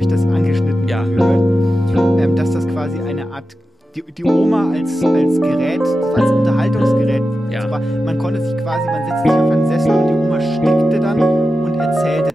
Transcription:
0.00 0.88 G#2 medium
0.00 0.89 F#3 medium
0.00 0.89 C4 medium
0.00 0.90 F4 medium
0.00 0.90 A#4 loud
1.17 1.78 G#2 medium
1.17 1.78 F#3 medium
1.17 1.79 C4 medium
1.17 1.79 F4 medium
1.21 1.80 A#4 loud
1.93 3.09 G#2 medium
1.93 3.09 F#3 medium
1.93 3.10 C4 medium
1.93 3.11 F4 medium
1.98 3.11 A#4 loud
4.25 4.85 F3 medium
4.25 4.86 C4 medium
4.25 4.87 D#4 medium
4.29 4.88 A4 medium
5.01 5.89 F3 medium
5.01 5.90 C4 medium
5.01 5.91 D#4 medium
5.06 5.43 A4 medium
5.42 5.79 D5 medium
5.80 6.02 C5 medium
6.03 6.39 A4 medium
6.17 6.61 A#2 loud
6.17 6.62 G#3 loud
6.17 6.63 C#4 medium
6.21 6.63 C5 loud
6.77 7.76 A#2 medium
6.77 7.76 G#3 medium
6.77 7.77 C#4 medium
6.82 7.78 C5 medium
8.72 8.87 A#5 medium
8.88 9.09 G#5 medium
9.11 9.47 F5 medium
9.25 9.69 D#3 loud
9.25 9.70 A#3 loud
9.25 9.71 F#4 loud
9.29 9.71 C#5 loud
9.85 10.40 D#3 medium
9.85 10.41 A#3 medium
9.85 9.93 F4 medium
9.89 10.42 G#4 medium
9.94 10.45 F#4 medium
10.62 11.05 D#3 medium
10.62 11.06 A#3 medium
10.62 11.07 F#4 medium
10.67 11.07 C#5 medium
11.17 12.05 D#3 medium
11.17 12.06 A#3 medium
11.17 12.06 F#4 medium
11.21 11.59 C#5 medium
11.80 11.95 F5 medium
11.97 12.17 D#5 medium
12.19 12.30 C#5 medium

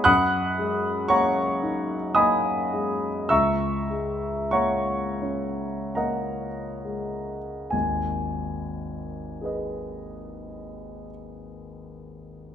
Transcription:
0.04 3.26 F#2 medium
0.04 1.05 F#5 medium
0.04 1.05 B5 medium
0.04 1.06 D#6 medium
0.04 1.09 F#6 medium
0.58 1.41 G#3 soft
1.08 1.94 A#3 soft
1.08 2.12 C#5 medium
1.08 2.12 F#5 medium
1.08 2.12 A#5 medium
1.08 2.15 C#6 medium
1.63 2.50 D#4 soft
2.15 3.07 A#3 soft
2.15 3.26 D#5 medium
2.15 3.26 G#5 medium
2.15 3.26 B5 medium
2.15 3.29 D#6 medium
2.72 3.30 G#3 soft
3.29 7.68 C#2 soft
3.29 4.49 E5 medium
3.29 4.49 A#5 medium
3.29 4.49 C#6 medium
3.29 4.52 E6 medium
3.90 4.93 G#3 soft
4.51 5.66 A#3 soft
4.51 5.93 C#5 medium
4.51 5.93 F#5 medium
4.51 5.93 A#5 medium
4.51 5.96 C#6 medium
5.22 6.47 C#4 soft
5.95 7.38 A#3 soft
5.95 7.68 A#4 soft
5.95 7.68 D#5 soft
5.95 7.68 F#5 soft
5.95 7.71 A#5 medium
6.84 7.72 G#3 soft
7.70 11.08 G#1 soft
7.70 11.08 D#2 soft
7.70 11.06 G#5 soft
9.41 12.54 G#4 soft
9.41 12.54 B4 soft
9.41 12.54 D#5 soft

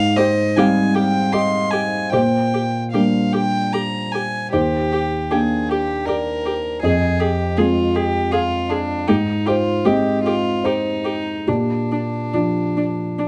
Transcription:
0.00 0.54 G#2 medium
0.00 0.18 F5 medium
0.16 0.25 G4 medium
0.16 0.53 C5 loud
0.16 0.58 D#5 medium
0.56 2.08 G3 medium
0.56 2.08 C4 medium
0.56 2.08 D#4 medium
0.56 0.65 G4 medium
0.56 1.30 F5 loud
0.56 0.96 G#5 medium
0.94 1.03 G4 medium
0.94 1.34 G5 medium
1.33 1.41 G4 medium
1.33 2.08 D#5 medium
1.33 1.72 C6 medium
1.70 1.80 G4 soft
1.70 2.11 G#5 medium
2.10 2.91 A#2 medium
2.10 2.21 G4 soft
2.10 2.89 C5 medium
2.10 2.84 G5 medium
2.54 2.62 G4 soft
2.91 4.50 G3 soft
2.91 4.49 A#3 soft
2.91 4.49 D4 soft
2.91 3.02 G4 soft
2.91 3.70 A#4 soft
2.91 3.34 F5 soft
3.32 3.42 G4 soft
3.32 3.74 G5 medium
3.72 3.81 G4 soft
3.72 4.13 A#5 medium
4.12 4.22 G4 soft
4.12 4.52 G#5 soft
4.53 5.28 D#2 medium
4.53 5.32 G4 medium
4.53 4.61 G4 soft
4.53 6.03 C5 medium
4.92 5.00 G4 soft
5.31 6.79 A#3 soft
5.31 6.79 D4 soft
5.31 5.39 G4 soft
5.31 5.71 G#4 medium
5.31 6.79 G5 soft
5.69 6.07 G4 medium
5.69 5.79 G4 soft
6.06 6.16 G4 soft
6.06 6.82 A#4 medium
6.06 6.78 D5 medium
6.46 6.54 G4 soft
6.82 7.55 F2 medium
6.82 7.22 G#4 medium
6.82 6.92 G#4 soft
6.82 8.29 D#5 medium
7.20 7.59 G4 medium
7.20 7.28 G#4 medium
7.57 9.04 G#3 soft
7.57 9.04 C4 soft
7.57 7.97 F4 medium
7.57 9.05 F4 medium
7.57 7.65 G#4 medium
7.95 8.33 G4 medium
7.95 8.03 G#4 medium
8.31 8.71 F4 medium
8.31 8.40 G#4 medium
8.31 9.04 F5 medium
8.69 9.09 D4 medium
8.69 8.78 G#4 soft
9.07 9.83 G#2 medium
9.07 9.47 D#4 medium
9.07 9.16 G4 medium
9.46 9.87 F4 medium
9.46 9.55 G4 medium
9.46 9.83 C5 medium
9.85 11.43 G#3 soft
9.85 11.43 C4 soft
9.85 9.93 G4 medium
9.85 10.23 G4 medium
9.85 11.43 G4 medium
9.85 10.61 D#5 medium
10.24 10.67 F4 medium
10.24 10.34 G4 soft
10.64 11.50 D#4 medium
10.64 10.73 G4 soft
10.64 11.43 C5 medium
11.05 11.13 G4 soft
11.47 12.31 A#2 soft
11.47 11.56 D4 soft
11.47 13.27 D4 soft
11.47 13.27 G4 medium
11.92 12.00 D4 soft
12.33 13.27 F3 soft
12.33 12.41 D4 soft
12.33 13.27 D4 soft
12.33 13.27 F4 soft
12.77 12.85 D4 soft
13.19 13.27 D4 soft

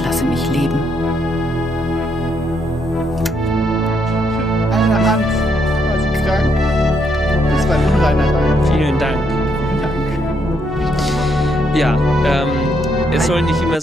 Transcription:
0.00 3.25 E1 medium
0.00 3.25 E2 medium
0.00 0.16 B3 soft
0.00 0.16 E4 medium
0.00 2.28 G#4 medium
0.19 0.40 B2 soft
0.43 0.64 E3 soft
0.67 0.88 B2 medium
0.91 1.11 B3 soft
0.91 1.11 E4 soft
1.14 1.35 E3 soft
1.38 1.58 B2 medium
1.60 1.82 E3 soft
1.84 2.04 B3 soft
1.84 2.04 E4 soft
2.07 2.29 B2 soft
2.32 2.54 E3 soft
2.56 2.78 B2 soft
2.81 3.02 B3 soft
2.81 3.02 E4 soft
3.03 3.24 E3 medium
3.27 5.09 A1 medium
3.27 5.09 A2 medium
3.27 4.63 A4 medium
3.51 3.72 A3 medium
3.74 3.95 A3 soft
3.74 3.95 C#4 medium
3.98 4.19 E3 medium
4.21 4.42 A3 medium
4.43 4.64 E3 medium
4.67 4.87 A3 soft
4.67 4.87 C#4 medium
4.67 4.87 C#5 medium
4.89 5.09 A3 medium
4.89 5.09 E5 medium
5.12 6.91 D1 medium
5.12 6.91 D2 medium
5.12 6.46 D5 loud
5.36 5.57 F#3 medium
5.59 5.79 A3 medium
5.59 5.79 D4 medium
5.82 6.02 A2 soft
6.04 6.25 F#3 medium
6.26 6.47 A2 medium
6.50 6.70 A3 medium
6.50 6.70 D4 medium
6.50 6.89 E5 medium
6.72 6.92 F#3 medium
6.95 8.74 D1 medium
6.95 8.74 D2 medium
6.95 7.34 D5 loud
7.18 7.38 F3 medium
7.40 7.60 A3 medium
7.40 7.60 D4 medium
7.40 7.60 C#5 loud
7.63 7.84 A2 medium
7.63 7.83 A4 medium
7.87 8.07 F3 medium
7.87 8.07 B4 loud
8.10 8.30 A2 medium
8.10 8.29 C#5 medium
8.32 8.52 A3 medium
8.32 8.52 D4 medium
8.32 8.52 B4 loud
8.56 8.75 F3 medium
8.56 8.75 G#4 medium
8.78 10.53 C#1 medium
8.78 10.53 C#2 medium
8.78 10.08 A4 loud
9.00 9.20 E3 medium
9.23 9.42 A3 medium
9.23 9.42 E4 medium
9.44 9.65 C#3 medium
9.66 9.87 E3 medium
9.89 10.09 C#3 medium
10.12 10.31 A3 medium
10.12 10.31 E4 medium
10.35 10.54 E3 medium
10.57 12.32 D1 medium
10.57 12.32 D2 medium
10.57 11.87 F#4 loud
10.80 10.99 F#3 medium
11.03 11.21 B3 medium
11.03 11.21 D4 medium
11.26 11.45 D3 medium
11.48 11.67 F#3 medium
11.70 11.90 D3 medium
11.92 12.11 B3 medium
11.92 12.11 D4 medium
11.92 12.30 B4 loud
12.15 12.34 F#3 medium
12.38 13.26 D#1 medium
12.38 13.26 D#2 medium
12.38 13.03 C5 loud
12.60 12.80 F#3 medium
12.82 13.02 A3 medium
12.82 13.02 F#4 medium
13.05 13.24 D#3 medium
13.05 13.25 A4 medium
13.28 13.75 E1 medium
13.28 13.75 E2 medium
13.28 13.75 B4 loud
13.52 13.73 E3 soft

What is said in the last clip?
lasse mich leben. Mit einer Hand war sie krank. Das war ein unreiner Reim. Vielen Dank. Vielen Dank. Strand. Ja, ähm, es Ei- soll nicht immer